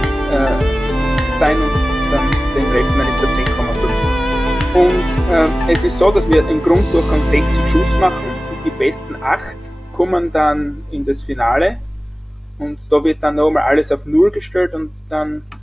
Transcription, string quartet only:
Already playing: C3 E3 F3 A3 D4
1.75 G3 E4 B4
4.03 A3
6.32 C3 E3 G3 A3 E4

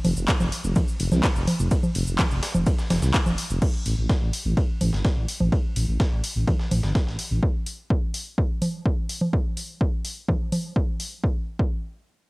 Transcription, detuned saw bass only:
0.04 F1
0.16 F1
0.40 F1
0.64 F1
1.00 F1
1.12 C2
1.36 F1
1.59 F1
1.95 F1
2.07 F1
2.31 F1
2.55 F1
2.90 F1
3.02 C2
3.26 F1
3.50 F1
3.86 A1
3.98 A1
4.22 A1
4.45 A1
4.81 A1
4.93 G1
5.17 A1
5.40 A1
5.76 A1
5.88 A1
6.12 A1
6.36 A1
6.71 A1
6.83 G1
7.07 A1
7.31 A1

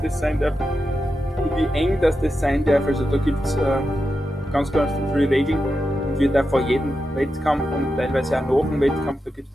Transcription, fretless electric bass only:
Already playing: F1
0.33 G1
0.59 F1
1.37 F1
1.89 F1
2.66 G1
3.44 G1
3.96 G1
4.47 F1
4.73 G1
5.51 G1
6.03 G1
6.55 D#2
7.58 D#2
8.09 D#2
8.62 D2
8.87 D#2

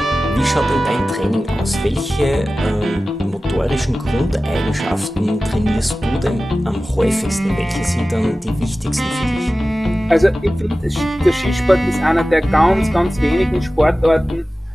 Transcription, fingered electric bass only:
0.11 E1
0.36 D2
0.61 G1
0.99 G2
1.23 G2
1.48 G1
1.59 E1
1.84 E1
2.10 E1
2.33 D2
2.59 G1
2.96 G2
3.20 G2
3.45 G1
3.56 E1
3.80 E1
4.05 E1
4.30 D2
4.54 G1
4.91 G2
5.16 G2
5.41 G1
5.52 E1
5.77 E1
6.02 E1
6.26 C2
6.50 D2
6.89 C2
7.25 D2
7.39 muted fingered electric bass stroke
7.50 A1
7.88 F2
8.23 D3
8.37 muted fingered electric bass stroke
8.48 A1
8.86 D2
9.22 A1
9.47 C2
9.86 A1
10.21 C2
10.45 E2
10.84 D2
11.20 E2
11.34 muted fingered electric bass stroke
11.44 B1
11.83 G2
12.19 E3
12.32 muted fingered electric bass stroke
12.44 B1
12.81 E2
13.18 B1
13.31 muted fingered electric bass stroke
13.42 D2
13.67 muted fingered electric bass stroke
13.80 B1
14.06 muted fingered electric bass stroke
14.16 D2

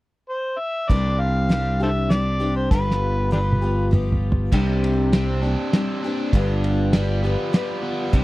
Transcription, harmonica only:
0.30 C5
0.58 E5
0.89 D5
1.20 F5
1.83 A4 C5 E5
2.12 D5
2.56 C5
2.71 B4
3.33 D4 G4 B4

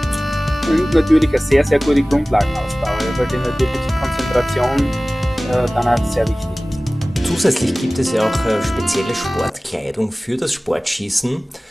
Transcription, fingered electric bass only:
0.03 G1
0.33 G1
0.77 G1
0.92 G2
1.22 G1
1.51 G1
1.96 A1
2.11 A1
2.26 B1
2.41 C2
2.70 C2
3.15 C2
3.30 C3
3.60 C2
3.89 D2
4.19 C2
4.49 G1
4.78 A1
5.08 A1
5.53 A1
5.68 A2
5.97 D2
6.12 D2
6.42 E2
6.57 muted fingered electric bass stroke
6.72 D2
6.87 D3
7.16 F2
7.61 F2
7.90 F2
8.05 F3
8.64 F2
9.24 F1

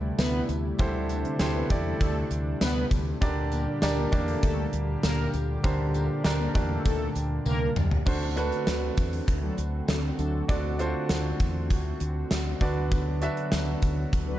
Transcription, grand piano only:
Already playing: D3 E4 G4 A4 B4 C5 D5
0.79 D3 E4 G4 A4 C5
1.39 E4 G4 A4 C5
1.70 E4 G4 A4 D5
3.21 D3 D4 G4 A#4 D5
3.82 D4 G4 A#4 D5
4.12 A#3 D4 G4 D5
5.64 D3 D4 G4 A#4 C5
6.24 D4 G4 A#4 D5
6.54 A#3 D4 G4 D5
8.06 D3 D4 F#4 A4 C5
8.36 D4 F#4 A4 B4
10.48 D3 D4 F#4 A4 D5
10.79 D4 F4 A4 C5
10.86 F#4
12.61 D3 D4 F#4 B4 D5
13.22 D4 F#4 B4 E5

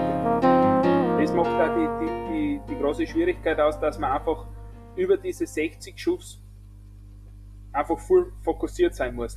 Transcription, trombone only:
0.23 A#3
0.43 C4
0.84 C#4
1.05 A#3
1.25 A#3
3.50 A#3
3.71 C4
3.92 A#3
4.13 A#3
4.53 A#3
4.74 A#3
5.14 C4
5.34 C4

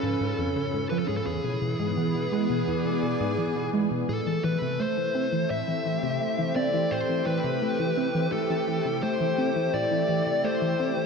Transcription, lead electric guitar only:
Already playing: A4
0.90 B4
0.99 A4
1.08 G#4
1.17 A4
1.26 G#4
4.09 A4
4.44 B4
4.80 C5
5.50 E5
6.56 D5
6.91 C5
7.26 B4
8.32 A4
9.03 C5
9.74 D5
10.44 C5

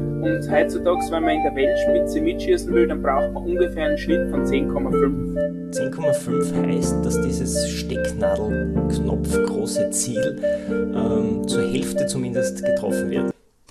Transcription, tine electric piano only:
Already playing: D3 A#3 D4 F4 A4 D5
0.49 A#3 D4 G4 A4 D5
1.87 A#3 D4 G4 A4 D5
2.70 G3 C4 F4 A#4
4.07 G3 C4 F4 A#4
4.35 G3 C4 F4 A#4
4.90 F3 C4 D4 A4
6.28 F3 C4 D4 A4
6.55 F3 C4 D4 A4
6.83 D2 F3 A#3 C4 A4
6.91 D4
8.48 D2 F3 A#3 D4 G4
8.75 D2 F3 A#3 D4 A4
9.30 G3 A#3 D4 G4
9.39 A4
10.68 G3 A#3 D4 A4
10.95 G3 A#3 D4 A4
11.51 G3 C4 F4 A#4
12.88 G3 C4 F4 A#4
13.16 G3 C4 F4 A#4

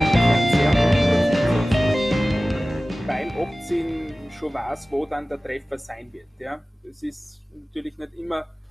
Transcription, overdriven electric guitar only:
Already playing: G5
0.16 F5
0.35 F5
0.75 D5
0.95 D5
1.74 D#5
1.94 C5
2.12 C5
3.12 G5
3.52 F5
3.91 F5
4.10 D#5
4.30 F5
4.70 G5

